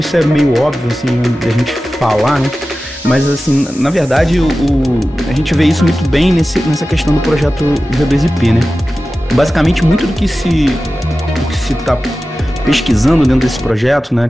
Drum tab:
CC |----------------|----------------|----------------|x---------------|
HH |x-x-x-x-x-x-x-x-|x-x-x-x-x-x-x-x-|----------------|x-x-x-x-x-x-x-x-|
SD |o-o-o-o-o-o-o-o-|oooooooooooooooo|----------------|-o--o-------o---|
BD |----------------|----------------|----------------|o-----o---o-----|

CC |----------------|----------------|----------------|----------------|
HH |x-x-x-x-x-x-x-x-|x-x-x-x-x-x-x-x-|x-x-x-x-x-x-x-x-|x-x-x-x-x-x-x-x-|
SD |-o--o--o-o--o---|-o--o-------o---|-o--o--o-o--o---|-o--o-------o---|
BD |------o---o-----|o-----o---o-----|------o---o---o-|o-----o---o-----|

CC |----------------|----------------|
HH |x-x-x-x-x-x-x-x-|x-x-x-x-x-x-x-x-|
SD |-o--o--o-o--o---|-o--o-------o---|
BD |------o---o-----|o-----o---o-----|